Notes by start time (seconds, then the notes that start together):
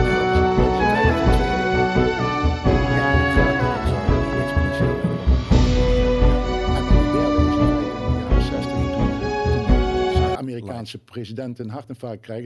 Already playing: B2 F#3 F#4 A4 D5 F#5
0.11 B1 B2 A4 B4
0.34 B1 B2 A4 D5, taiko low-mid
0.57 B1 B2 A4, taiko
0.79 B1 B2 G#3 G#4 A4 B4 G#5
0.95 A3 A4 A5
1.03 B1 B2 A4 D5, taiko low-mid
1.10 E3 E4 E5
1.26 B1 B2 F#3 F#4 A4 F#5, taiko
1.49 B1 B2 A4 B4
1.72 B1 B2 A4 D5, taiko low-mid
1.95 B1 B2 A4, taiko
2.18 B1 B2 D3 D4 A4 B4 D5
2.42 B1 B2 A4 D5, taiko low-mid
2.66 B1 B2 C#3 C#4 E4 G#4 C#5, taiko
2.89 B1 B2 G#4
3.11 B1 B2 F#4 G#4 C#5, taiko low-mid
3.35 B1 B2 E4 G#4, taiko
3.58 B1 B2 B3 G#4 B4 E5
3.75 A2 A3 A4
3.83 B1 B2 G#4 C#5, taiko low-mid
3.90 G#2 G#3 G#4
4.07 B1 B2 C#3 C#4 E4 G#4 C#5, taiko
4.32 B1 B2 G#4, taiko rim
4.56 B1 B2 G#4 C#5, taiko low-mid
4.80 B1 B2 E4 G#4, taiko high
5.04 B1 B2 G#4, taiko high
5.28 B1 B2 G#4 C#5, taiko low
5.50 B1 B2 F#3 A3 B3 D4 B4 D5 F#5 B5, concert bass drum, taiko, crash, impact
5.75 B1 B2 F#4
5.98 B1 B2 A4, taiko low-mid
6.21 B1 B2 D4, taiko
6.43 B1 B2 F#4 F#5
6.67 B1 B2 A4, taiko low-mid
6.90 B1 B2 D4 D5, taiko
7.13 B1 B2 F#4
7.37 B1 B2 A4, taiko low-mid
7.60 B1 B2 D4, taiko
7.82 B1 B2 B3 F#4 B4
8.06 B1 B2 A4, taiko low-mid
8.29 B1 B2 F#3 G#3 C#4 C#5 F#5 G#5, taiko
8.53 B1 B2 F#4
8.76 B1 B2 G#4, taiko low-mid
8.99 B1 B2 C#4, taiko
9.21 B1 B2 F#4 G#4 G#5
9.45 B1 B2 G#4, taiko low-mid
9.67 B1 B2 C#4 F#4 F#5, taiko
9.92 B1 B2 F#4
10.14 B1 B2 G#4, taiko low-mid